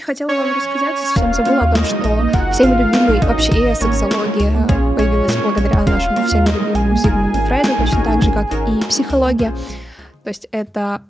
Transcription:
0.29 analog synth lead C#5
1.16 sub bass D#1, analog polysynth C#4 F4 F#4 A#4, clean electric guitar C#4, analog synth lead F5, kick, closed hi-hat
1.45 clean electric guitar A#3, analog polysynth C#4 F4 F#4 C#5, closed hi-hat
1.61 sub bass D#2, muted clean electric guitar stroke
1.75 analog synth lead D#5, snare, clap, closed hi-hat
1.91 clean electric guitar G#3
2.04 sub bass A#1, muted clean electric guitar stroke, closed hi-hat
2.20 clean electric guitar A#3
2.33 sub bass F#1, analog polysynth D#4 F4 G#4 A#4, analog synth lead F#5, kick, closed hi-hat
2.63 sub bass G#1, clean electric guitar C#4, analog synth lead F5, closed hi-hat
2.93 snare, clap, closed hi-hat
3.08 sub bass A#1, clean electric guitar D#4
3.22 sub bass G#1, analog polysynth C#4 D#4 F#4 A4, analog synth lead D#5, muted clean electric guitar stroke, kick, closed hi-hat
3.29 analog polysynth A#4
3.38 sub bass A1, clean electric guitar D#4
3.52 sub bass G#1, clean electric guitar C#4, analog synth lead D#5, kick, closed hi-hat
3.80 sub bass G#1, clean electric guitar A#3, analog polysynth C#4 D#4 F#4 A#4, analog synth lead C#5, closed hi-hat
3.97 muted clean electric guitar stroke
4.11 snare, clap, closed hi-hat
4.26 clean electric guitar G#3
4.40 sub bass C#2, muted clean electric guitar stroke, closed hi-hat
4.56 clean electric guitar A#3
4.68 sub bass A#1, analog polysynth C#4 F4 G#4 C#5, kick, closed hi-hat
4.98 sub bass A#1, clean electric guitar C#4, analog synth lead C#5, closed hi-hat
5.28 sub bass A#2, snare, clap, closed hi-hat
5.57 sub bass A#1, clean electric guitar C#4, closed hi-hat
5.73 sub bass E1, kick
5.86 sub bass D#1, analog polysynth C#4 F4 F#4 A#4, clean electric guitar C#4, analog synth lead F5, kick, closed hi-hat
6.16 clean electric guitar A#3, analog polysynth C#4 F4 F#4 A#4, closed hi-hat
6.32 sub bass D#2, muted clean electric guitar stroke
6.46 analog synth lead D#5, snare, clap, closed hi-hat
6.61 clean electric guitar G#3
6.74 sub bass A#1, analog synth lead G#5, muted clean electric guitar stroke, closed hi-hat
6.91 clean electric guitar A#3
7.04 sub bass F#1, analog polysynth D#4 F4 G#4 A#4, kick, closed hi-hat
7.34 sub bass G#1, clean electric guitar C#4, closed hi-hat
7.64 snare, clap, closed hi-hat
7.79 sub bass A#1, clean electric guitar D#4
7.92 sub bass G#1, analog polysynth C#4 D#4 F#4 A#4, muted clean electric guitar stroke, kick, closed hi-hat
8.08 sub bass A1, clean electric guitar D#4
8.22 sub bass G#1, clean electric guitar C#4, kick, closed hi-hat
8.51 sub bass G#1, analog polysynth C#4 D#4 F#4 A#4, clean electric guitar D#4, closed hi-hat
8.67 muted clean electric guitar stroke
8.81 snare, clap, closed hi-hat
8.96 clean electric guitar D#4
9.10 sub bass C#2, muted clean electric guitar stroke, open hi-hat
9.26 clean electric guitar A#3
9.39 sub bass A#1, analog polysynth C#4 F4 G#4 C5, kick, closed hi-hat
9.69 sub bass A#1, clean electric guitar G#3, closed hi-hat
9.98 sub bass C#2, analog polysynth D#4 F4 G#4 C5, snare, closed hi-hat
10.14 high tom
10.28 sub bass D#1, clean electric guitar G#3, mid tom, open hi-hat
10.43 sub bass D2, floor tom

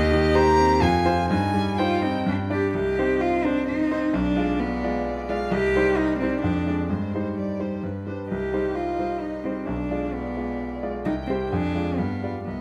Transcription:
Already playing: grand piano D#2, cello G4, violin D#5
0.12 grand piano D#3
0.35 grand piano G4 C5, violin A#5
0.58 grand piano C4
0.80 grand piano F2, cello F4, violin G#5
1.05 grand piano F4 C5
1.30 grand piano G2, cello D#4, violin G#5
1.54 grand piano G3
1.78 grand piano D#4 C5, cello F4, violin G5
2.02 grand piano C4, cello D#4
2.26 grand piano G2, cello D4
2.50 grand piano D4 D5, cello G4
2.74 grand piano C2, cello G4, violin D#5
2.98 grand piano C4 D#4 C5
3.21 cello F4
3.44 grand piano C4 D#4 C5, cello D4
3.66 cello D#4, violin C5
3.90 grand piano C4 D#4 C5, violin C5
4.12 grand piano B1, cello D4, violin D5
4.36 grand piano G#3 F4 D5
4.60 cello B3
4.84 grand piano G#3 F4 D5
5.06 violin D5
5.29 grand piano G#3 F4 D5, violin F5
5.51 grand piano C2, cello G4, violin D#5
5.75 grand piano G3 D#4 C5, violin D5
5.98 cello D#4
6.20 grand piano G3 D#4 C5, cello C4
6.42 grand piano F2, cello D4
6.66 grand piano G#3 D4 D5
6.89 grand piano G2, cello G#3, violin C5
7.14 grand piano G3 D#4 C5
7.37 cello G3, violin D5
7.59 grand piano G3 D#4 C5, violin C5
7.83 grand piano G2, violin B4
8.07 grand piano G3 D4 B4, violin C5
8.29 grand piano C2, cello G4, violin D#5
8.53 grand piano G3 D#4 C5
8.75 cello F4
8.99 grand piano G3 D#4 C5
9.21 cello D#4
9.44 grand piano G3 D#4 C5, cello C4
9.66 grand piano B1, cello D4, violin D5
9.90 grand piano G#3 F4 D5
10.13 cello B3
10.37 grand piano G#3 F4 D5
10.83 grand piano G#3 F4 D5
11.05 grand piano C2, cello D#4, violin G5
11.27 grand piano G3 G4 C5, cello C4
11.50 grand piano F2, cello D4, violin G#5
11.75 grand piano G#3 F4 D5
11.97 grand piano G2, cello B3, violin F5
12.23 grand piano G3 F4 D5
12.45 grand piano C2, cello B3, violin D#5

